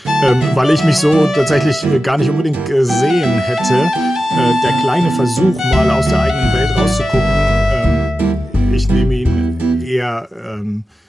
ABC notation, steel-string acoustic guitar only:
X:1
M:4/4
L:1/16
Q:"Swing" 1/4=170
K:D
V:1 name="Steel-string acoustic guitar"
[D,F,A,EF]2 z2 [D,F,A,EF] z3 [D,F,A,EF]2 z2 [D,F,A,EF] z3 | [G,,D,G,_B,EG]2 z2 [G,,D,G,B,EG] z3 [G,,D,G,B,EG]2 z2 [G,,D,G,B,EG] z3 | [G,B,EG]2 z2 [G,B,EG] z3 [G,B,EG]2 z2 [G,B,EG] z3 | [A,,C,E,B,C]2 z2 [A,,C,E,B,C] z3 [A,,C,E,B,C]2 z2 [A,,C,E,B,C] z3 |
[D,F,A,EF]2 z2 [D,F,A,EF] z3 [D,F,A,EF]2 z2 [D,F,A,EF] z3 | [D,G,_B,EG]2 z2 [D,G,B,EG] z3 [D,G,B,EG]2 z2 [D,G,B,EG] z3 | [G,B,EG]2 z2 [G,B,EG] z3 [G,B,EG]2 z2 [G,B,EG] z3 |]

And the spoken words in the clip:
ähm, weil ich mich so tatsächlich äh, gar nicht unbedingt gesehen hätte. Äh, der kleine Versuch, mal aus der eigenen Welt rauszugucken, ähm, ich nehme ihn eher, ähm,